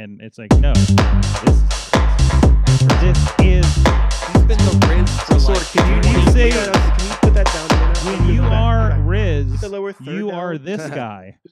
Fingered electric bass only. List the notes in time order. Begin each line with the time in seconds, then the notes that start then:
0.51 G1
0.75 G2
0.88 G2
1.12 G2
1.23 G1
2.19 C2
2.32 C2
2.43 C2
2.67 C3
2.80 C3
3.04 C3
3.15 D2
3.39 D2
3.76 C2
4.35 G1
4.59 G2
4.72 G2
4.96 G2
5.07 G1
6.03 C2
6.16 C2
8.19 G1